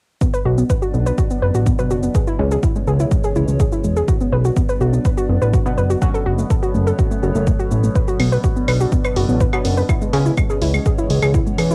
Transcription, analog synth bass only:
0.45 B1
0.94 B1
1.42 F#1
1.55 A1
1.91 F#1
2.39 C#2
2.87 C#2
3.36 C#2
3.48 C#2
3.84 E2
4.33 B1
4.81 B1
5.29 F#1
5.42 A1
5.78 F#1
6.26 F#1
6.74 F#1
7.23 F#1
7.35 F#1
7.71 A1
8.20 B1
8.68 B1
9.16 F#1
9.29 A1
9.65 F#1
10.13 C#2
10.62 C#2
11.10 C#2
11.22 C#2
11.58 E2

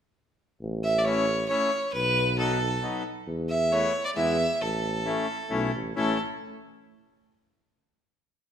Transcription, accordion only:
1.05 A3 C#4 E4
1.49 A3 C#4 E4
2.36 F#3 B3 D#4
2.81 F#3 B3 D#4
3.71 A3 B3 E4
4.15 G#3 B3 E4
5.05 A3 C#4 E4
5.50 A3 C#4 E4
5.96 A3 C#4 E4

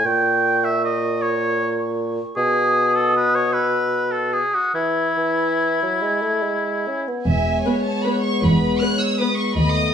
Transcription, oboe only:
0.06 G5
0.65 E5
0.85 D#5
1.22 C#5
2.36 G#4
2.95 A4
3.17 B4
3.35 C#5
3.53 B4
4.11 A4
4.33 G#4
4.55 F#4
4.75 E4

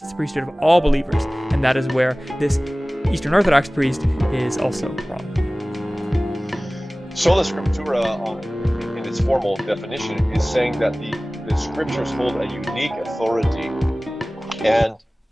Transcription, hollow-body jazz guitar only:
1.14 G#4
1.76 E4
2.30 G#4
3.07 A4
4.22 F#4
4.83 D#4
5.38 F#4
6.15 F4
13.45 G4
14.06 D#4
14.61 G4

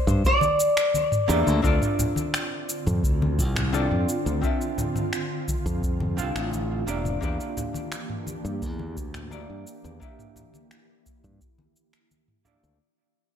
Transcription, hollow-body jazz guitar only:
Already playing: A#3 D4 E4 G4 E5
1.28 A#3 D4 E4 G4 D5
1.62 C4 D4 F4 A4 D5
3.73 C4 D4 F4 A4 D5
4.41 C4 D4 F4 A4 E5
6.17 C4 D4 F4 A4 F5
6.87 A#3 D4 E4 G4 D5
7.21 A#3 D4 E4 G4 D5
9.31 A#3 D4 E4 G4 D5
10.00 A#3 D4 E4 G4 E5
12.45 A#3 D4 E4 G4 D5

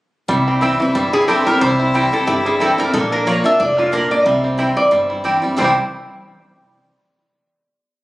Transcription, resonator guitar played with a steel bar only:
1.13 G#4
1.28 A4
1.47 A#4
1.61 C5
2.13 A4
2.27 G4
2.46 G#4
2.61 A4
2.80 A#4
2.94 A4
3.12 A#4
3.27 C#5
3.46 E5
3.60 D5
3.79 F4
3.94 A#4
4.11 D5
4.26 E5
4.77 D5
4.92 C5
5.58 C5

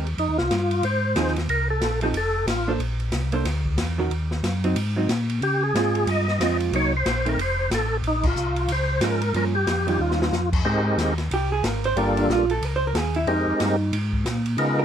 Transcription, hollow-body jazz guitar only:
1.16 F3 C4 D#4 G#4
2.02 F3 C4 D#4 A4
2.68 A#3 D4 A4 C5
3.33 A#3 D4 A4 C5
3.98 D#3 C#4 F#4 A#4
4.64 F#3 C4 D#4
4.96 F#3 C4 D#4
5.75 G#3 C4 F4
6.40 G#3 C4 F4
6.73 F#3 A#3 D#4
7.26 D#3 A3 C4
9.02 F3 G#3 C#4
9.35 F3 A#3 C#4
9.87 D#3 G3 C#4 F4
11.34 G4
11.52 G#4
11.66 A#4
11.85 C5
11.99 A#4
12.18 D4
12.33 F4
12.51 A4
12.65 A#4
12.76 C5
12.87 A#4
12.97 G#4
13.16 E4
13.30 D#4
14.79 A#4

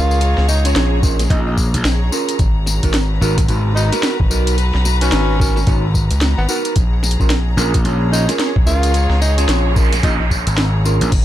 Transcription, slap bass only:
1.30 A#1
1.74 A#1
3.21 G#1
3.48 G#1
5.67 G#1
7.57 A#1
7.85 A#1
10.03 A#1
10.47 G#1
11.01 A#1

